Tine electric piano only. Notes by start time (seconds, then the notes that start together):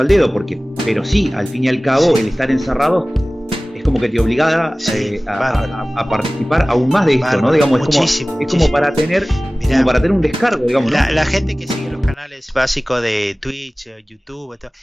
0.09 C3 A#3 D4 D#4 G4
0.77 C3 A#3 D4 D#4 G4
2.48 A#3 D4 F4 A4
2.82 A#3 D4 F4 A4
4.18 A#3 D4 F4 A4
5.54 C3 A#3 D4 D#4 G4
6.23 C3 A#3 D4 D#4 G4
7.93 A#3 D4 F4 A4
8.27 A#3 D4 F4 A4
9.63 A#3 D4 F4 A4
11.00 C3 A#3 D4 D#4 G4
11.68 C3 A#3 D4 D#4 G4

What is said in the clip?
al dedo, porque, pero sí, al fin y al cabo, el estar encerrados es como que te obligaba eh, a, participar aún más de esto, ¿no? Digamos, es, como, es como para tener para tener un descargo, digamos. La, gente que sigue los canales básicos de Twitch, eh, YouTube,